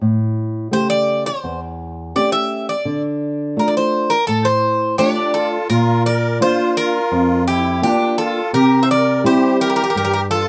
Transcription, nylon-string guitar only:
0.01 A2
0.71 C#3 A3 G4
1.44 E2
2.15 A3 C#4 G4
2.85 D3
3.56 A3 D4 F4
4.28 A2
4.99 A3 D4 F4
5.70 A#2
6.41 A#3 D4 F4
7.12 F2
7.82 A#3 D4 F4
8.53 C3
9.24 G3 C4 E4
9.95 G2

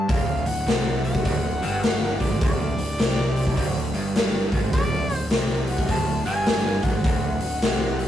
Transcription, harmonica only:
Already playing: A5
0.10 F5
0.48 F#5
1.05 F#5
2.22 D5
2.43 D5
4.73 D5
5.15 C5
5.69 F#5
5.91 A5
6.26 G#5
6.83 F#5

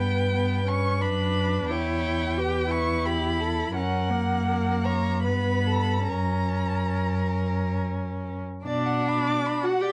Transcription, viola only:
Already playing: B3
0.35 B3
0.68 C#4
1.01 D4
1.70 E4
2.38 G4
2.71 E4
3.75 C#4
4.11 A#3
5.25 B3
6.08 C#4
8.66 D4
9.64 F#4
9.81 G4

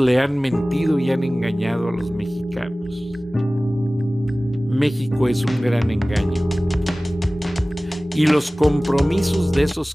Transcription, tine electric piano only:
0.51 F3 D#4 G4 G#4
3.34 A#2 G#3 C4 D4 G4
5.11 A#2 G#3 C4 D4 G4
6.16 F3 D#4 G4 G#4
8.64 F3 D#4 G4 G#4
8.98 F3 D#4 G4 G#4 A#4

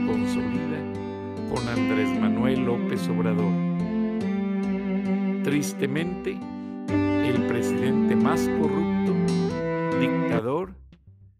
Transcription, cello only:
Already playing: B3
1.75 C4
2.16 A3
2.57 G3
2.97 F3
3.82 A3
4.24 G3
6.91 D4
7.36 B3
7.83 A3
8.24 B3
8.56 A3
8.64 G3
9.08 F3
9.49 E3

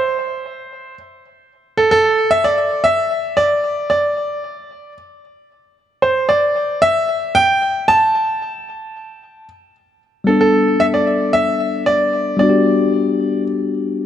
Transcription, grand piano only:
Already playing: C5
1.77 A4
1.91 A4
2.31 E5
2.44 D5
2.84 E5
3.37 D5
3.90 D5
6.02 C5
6.29 D5
6.82 E5
7.35 G5
7.88 A5
10.27 A4
10.41 A4
10.80 E5
10.94 D5
11.33 E5
11.86 D5
12.39 D5

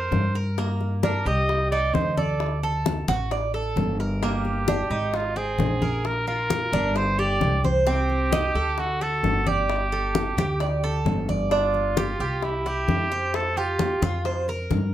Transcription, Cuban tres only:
Already playing: A#4
0.35 A#4
0.58 A#3
1.03 D4
1.26 G4
1.72 D#4
2.17 D5
2.63 A4
3.09 F#4
3.31 D5
3.54 A4
4.00 A#4
4.23 A#3
4.68 D4
4.91 D#4
5.36 C4
5.82 A#4
6.27 F4
6.73 D4
6.95 A#4
7.19 G4
7.64 C5
7.87 C4
8.32 D#4
8.55 A4
9.01 F#4
9.47 D5
9.92 A4
10.38 G4
10.61 D5
10.84 A4
11.29 D5
11.52 D4
11.97 G4
12.20 G4
12.66 E4
13.12 C5
13.57 G4
14.03 F4
14.25 C5
14.49 A#4

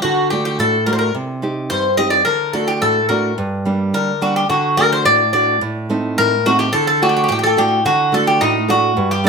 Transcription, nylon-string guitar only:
0.04 D3
0.32 A3 D4 F#4
0.59 A2
0.87 A3 D4 F#4
1.15 C3
1.42 C4 D#4 G4
1.70 G2
1.98 C4 D#4 G4
2.26 D3
2.53 A3 D4 F#4
2.82 A2
3.09 A3 D4 F#4
3.38 G2
3.65 G3 A#3 D4
3.94 D3
4.21 G3 A#3 D4
4.50 D3
4.77 A3 D4 F#4
5.05 A2
5.33 A3 D4 F#4
5.61 A2
5.90 A3 C4 D#4
6.18 A2
6.46 A3 C4 D#4
6.74 D3
7.02 A3 D4 F#4
7.30 A2
7.57 A3 D4 F#4
7.85 D3
8.12 A3 D4 F#4
8.41 A2
8.68 A3 D4 F#4
8.97 G2
9.24 G3 A#3 D4

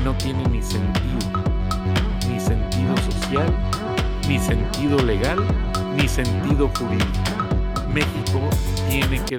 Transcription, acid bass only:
0.08 F#2
0.20 E2
0.34 F#2
0.45 F#2
0.70 F#2
0.84 F#1
0.95 F#2
1.09 A3
1.21 E2
1.35 F#2
1.60 F#2
1.71 F#1
1.85 F#2
1.96 A3
2.10 E2
2.22 F#2
2.47 F#2
2.61 F#1
2.72 F#2
2.86 A3
2.97 E2
3.11 F#2
3.36 F#2
3.48 F#1
3.61 F#2
3.73 A3
3.87 E2
3.98 F#2
4.23 F#2
4.37 F#1
4.48 F#2
4.62 A3
4.74 E2
4.87 F#2
5.13 F#2
5.24 F#1
5.38 F#2
5.49 A3
5.63 E2
5.74 F#2
6.00 F#2
6.14 F#1
6.25 F#2
6.39 A3
6.50 E2
6.64 F#2
6.89 F#2
7.00 F#1
7.14 F#2
7.26 A3
7.40 E2
7.51 F#2
7.76 F#3
7.90 A2
8.01 E2
8.15 A2
8.27 F#2
8.40 F#2
8.52 F#2
8.66 F#2
8.77 F#2
8.91 F#1
9.02 F#2
9.16 A3

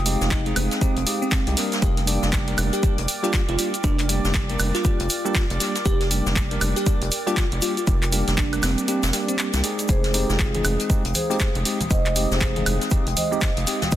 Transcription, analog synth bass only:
Already playing: F1
0.21 F1
0.56 F1
0.97 F1
1.47 C2
1.82 F1
2.23 F1
2.58 F1
2.98 F1
3.49 F1
3.84 F1
4.24 F1
4.59 F1
5.00 F1
5.50 F1
5.86 F1
6.26 F1
6.61 F1
7.02 F1
7.52 F1
7.87 F1
8.28 F1
8.63 F1
9.03 F1
9.54 C2
9.89 F1
10.29 F1
10.65 F1
11.05 F1
11.55 F1
11.91 F1
12.31 F1
12.66 F1
13.07 F1
13.57 F1
13.92 F1

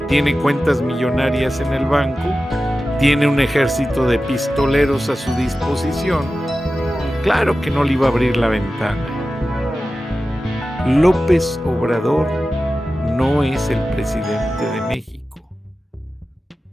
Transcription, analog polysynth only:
0.79 B3 E4 G#4
1.13 B3 E4 G#4
3.55 C#4 E4 B4
3.89 C#4 E4 B4
6.31 E4 G#4 B4
6.65 E4 G#4 B4
9.07 C#4 E4 B4
9.41 C#4 E4 B4
11.83 E4 G#4 B4
12.17 E4 G#4 B4
14.58 C#4 E4 B4

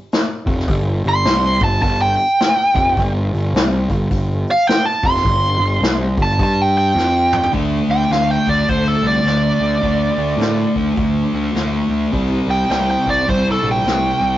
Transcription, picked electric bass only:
0.46 F1
0.68 G1
1.04 G1
1.25 C2
1.61 G1
1.83 G1
2.75 F1
2.97 G1
3.33 G1
3.54 C2
3.90 G1
4.11 G1
5.03 F1
5.25 G1
5.58 G1
5.81 C2
6.18 G1
6.38 G2
6.95 F2
7.54 D2
7.89 D2
8.10 D2
8.47 D2
8.69 D2
9.02 C2
9.24 D2
9.60 D2
9.83 D2
10.18 D2
10.37 A2
10.76 D2
10.97 D2
11.34 D2
11.55 D2
11.89 D2
12.13 C2
12.47 C2
12.69 C2
13.06 C2
13.29 C2
13.63 A#1
13.85 C2
14.21 C2

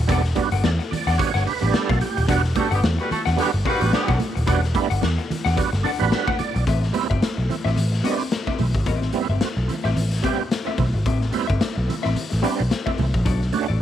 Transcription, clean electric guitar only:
0.10 D4 G4 B4 F#5
0.25 muted clean electric guitar stroke
0.37 muted clean electric guitar stroke
0.52 D4 G4 B4 F#5
0.66 muted clean electric guitar stroke
0.79 muted clean electric guitar stroke
1.07 D4 G4 B4 F#5
1.19 muted clean electric guitar stroke
1.34 D4 G4 B4 F#5
1.46 muted clean electric guitar stroke
1.62 muted clean electric guitar stroke
1.74 muted clean electric guitar stroke
1.89 D4 G4 B4 F#5
2.01 muted clean electric guitar stroke
2.17 muted clean electric guitar stroke
2.28 D4 G4 B4 F#5
2.44 muted clean electric guitar stroke
2.56 muted clean electric guitar stroke
2.71 D4 G4 B4 F#5
2.83 muted clean electric guitar stroke
2.99 muted clean electric guitar stroke
3.25 D4 G4 B4 F#5
3.54 muted clean electric guitar stroke
3.65 D4 G4 B4 F#5
3.81 muted clean electric guitar stroke
3.93 muted clean electric guitar stroke
4.08 D4 G4 B4 F#5
4.20 muted clean electric guitar stroke
4.35 muted clean electric guitar stroke
4.47 D4 G4 B4 F#5
4.63 muted clean electric guitar stroke
4.74 muted clean electric guitar stroke
4.90 D4 G4 B4 F#5
5.02 muted clean electric guitar stroke
5.18 muted clean electric guitar stroke
5.45 D4 G4 B4 F#5
5.73 muted clean electric guitar stroke
5.84 D4 G4 B4 F#5
6.00 muted clean electric guitar stroke
6.11 muted clean electric guitar stroke
6.28 D4 G4 B4 F#5
6.40 muted clean electric guitar stroke
6.55 muted clean electric guitar stroke
6.67 C4 G4 B4 E5
6.82 muted clean electric guitar stroke
6.94 muted clean electric guitar stroke
7.10 C4 G4 B4 E5
7.22 muted clean electric guitar stroke
7.37 muted clean electric guitar stroke
7.65 C4 G4 B4 E5
7.92 muted clean electric guitar stroke
8.04 C4 G4 B4 E5
8.20 muted clean electric guitar stroke
8.32 muted clean electric guitar stroke
8.47 C4 G4 B4 E5
8.60 muted clean electric guitar stroke
8.75 muted clean electric guitar stroke
8.87 C4 G4 B4 E5
9.02 muted clean electric guitar stroke
9.14 muted clean electric guitar stroke
9.30 C4 G4 B4 E5
9.42 muted clean electric guitar stroke
9.57 muted clean electric guitar stroke
9.84 C4 G4 B4 E5
10.12 muted clean electric guitar stroke
10.24 C4 G4 B4 E5
10.40 muted clean electric guitar stroke
10.52 muted clean electric guitar stroke
10.67 C4 G4 B4 E5
10.79 muted clean electric guitar stroke
10.94 muted clean electric guitar stroke
11.06 C4 G4 B4 E5
11.21 muted clean electric guitar stroke
11.32 muted clean electric guitar stroke
11.47 C4 G4 B4 E5
11.60 muted clean electric guitar stroke
11.76 muted clean electric guitar stroke
12.03 C4 G4 B4 E5
12.30 muted clean electric guitar stroke
12.43 C4 G4 B4 E5
12.58 muted clean electric guitar stroke
12.70 muted clean electric guitar stroke
12.86 C4 G4 B4 E5
12.99 muted clean electric guitar stroke
13.14 muted clean electric guitar stroke
13.25 D4 F#4 A4 D5
13.41 muted clean electric guitar stroke
13.53 muted clean electric guitar stroke
13.68 D4 F#4 A4 D5

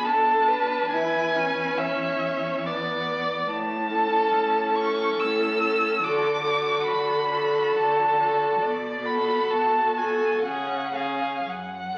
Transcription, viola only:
0.06 D4
0.93 E4
1.36 C#4
2.65 B3
3.93 C#4
4.78 C#4
5.63 C#4
6.04 F#4
6.46 F#4
7.32 F#4
8.20 F#4
9.04 F#4
9.96 F#4
10.43 C#4
10.93 C#4

